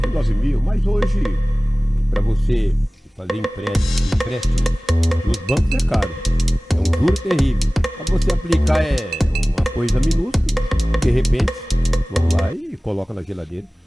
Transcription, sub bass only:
0.12 2.84 D1 medium
3.75 4.06 E1 loud
4.12 4.18 E1 loud
4.43 4.74 E1 medium
4.89 5.19 E2 medium
5.26 5.32 B1 medium
5.57 5.88 E1 loud
5.94 6.00 E1 loud
6.25 6.56 E1 medium
6.71 7.01 E2 medium
7.08 7.14 B1 loud
7.39 7.69 D1 loud
7.76 7.82 D1 loud
8.07 8.38 D1 medium
8.52 8.83 D2 medium
8.90 8.96 A1 loud
9.21 9.51 D1 loud
9.58 9.64 D1 loud
9.89 10.19 D1 medium
10.34 10.65 D1 medium
10.71 10.99 A1 medium
11.02 11.33 E1 loud
11.40 11.45 E1 loud
11.70 12.01 E1 medium
12.16 12.47 E2 medium

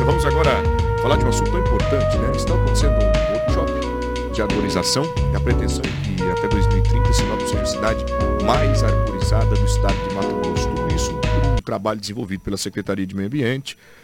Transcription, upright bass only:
0.00 0.41 C#2 loud
0.45 0.77 D#2 loud
0.79 1.11 A1 loud
1.12 1.77 G#1 loud
1.80 2.44 F#1 medium
2.47 3.11 G#1 loud
3.15 3.47 A#1 medium
3.48 4.46 B1 medium
4.50 5.14 B1 medium
5.17 5.68 C#2 medium
5.71 muted upright bass stroke soft
5.85 6.17 F#1 loud
6.19 6.50 A1 medium
6.52 7.16 G#1 loud
7.20 7.84 A#1 medium
7.87 8.51 B1 medium
8.55 9.05 G#1 loud
9.22 9.86 G#1 loud
9.90 10.53 A#1 medium
10.56 11.20 B1 medium
11.24 11.59 G#1 loud

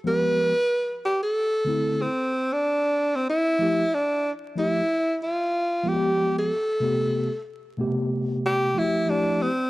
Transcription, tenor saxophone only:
0.07 0.99 B4 loud
1.05 1.21 G4 medium
1.23 2.03 A4 loud
2.01 2.54 C4 medium
2.52 3.17 D4 medium
3.16 3.28 C4 medium
3.29 3.95 E4 loud
3.94 4.31 D4 medium
4.58 5.18 E4 loud
5.23 5.89 F4 medium
5.88 6.37 G4 medium
6.38 7.44 A4 medium
8.46 8.80 G4 loud
8.79 9.11 E4 loud
9.09 9.43 D4 loud
9.42 9.70 C4 medium

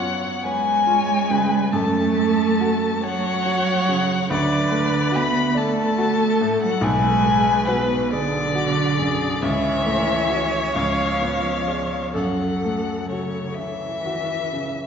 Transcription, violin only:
0.00 0.45 F#5 loud
0.43 1.72 G#5 loud
1.73 3.05 A5 loud
3.03 4.31 F#5 loud
4.32 5.18 D5 loud
5.16 5.59 B5 loud
5.57 6.62 A5 loud
6.62 6.84 F#5 loud
6.83 7.69 G#5 loud
7.67 8.12 B4 loud
8.11 9.43 D5 loud
9.41 10.74 E5 loud
10.74 12.11 F5 loud
12.16 13.09 F#5 medium
13.10 13.56 C#5 medium
13.54 14.87 E5 loud

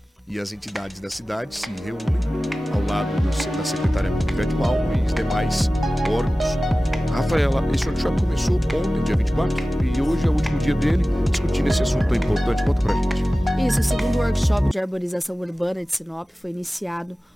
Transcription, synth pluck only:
4.64 4.87 D#5 medium
5.30 5.53 F#5 medium
5.83 5.92 G#5 medium
5.98 6.03 G#5 medium
6.40 6.60 D#5 medium
6.63 7.23 F#5 medium
11.70 11.93 D#5 medium
12.36 12.59 F#5 medium
12.89 13.12 A#5 medium
13.46 13.77 F#5 medium
13.91 14.49 D#5 medium

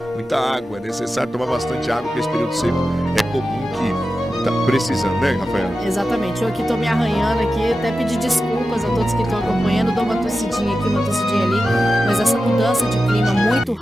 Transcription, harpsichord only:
0.00 0.20 A#2 soft
0.00 0.14 D#4 soft
0.00 0.14 F#4 soft
0.31 0.79 A#2 soft
0.89 1.38 A#2 soft
0.89 1.31 D4 soft
0.89 1.31 F4 soft
1.43 2.56 A#3 medium
1.43 2.03 D#4 medium
1.43 2.57 F#4 medium
1.48 2.01 D#3 medium
2.04 2.57 D#4 medium
2.58 3.70 G#3 soft
2.58 3.71 D4 medium
2.58 3.71 G#4 medium
2.62 3.15 F2 medium
3.18 3.71 G#2 medium
3.71 5.96 A#3 medium
3.71 5.97 D#4 medium
3.71 5.98 F#4 medium
3.76 4.28 F#2 medium
4.32 4.85 A#2 medium
4.89 5.42 F#2 medium
5.46 5.98 A#2 medium
5.99 7.10 B3 medium
5.99 7.11 D#4 medium
5.99 7.12 F#4 medium
6.03 6.55 B2 medium
6.59 7.12 D#3 medium
7.11 8.23 A#3 medium
7.11 8.24 E4 medium
7.15 7.68 C#3 medium
7.71 8.24 E3 medium
8.24 10.48 B3 medium
8.24 10.49 D#4 medium
8.24 10.50 F#4 medium
8.29 8.81 D#3 medium
8.85 9.37 A#2 medium
9.42 9.94 F#2 medium
9.98 10.51 A#2 medium
10.49 11.61 B3 medium
10.49 11.62 D#4 medium
10.49 11.63 G#4 medium
10.54 11.07 G#2 medium
11.11 11.63 G#3 medium
11.63 12.23 A#3 medium
11.63 12.75 C#4 medium
11.63 12.75 G4 medium
11.67 12.19 A#2 medium
12.24 12.76 A#3 medium
12.76 13.64 G#3 medium
12.76 13.64 D#4 medium
12.76 13.64 G#4 medium
12.80 13.32 B2 medium
13.36 13.64 A#2 medium

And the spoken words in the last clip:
Muita água. É necessário tomar bastante água, porque esse período seco é comum que tá precisando, né, Rafaela? Exatamente. Eu aqui tô me arranhando aqui, até pedir desculpas hum, a todos que estão acompanhando, dou uma tossidinha aqui, uma tossidinha ali, mas essa mudança de clima de muito clima.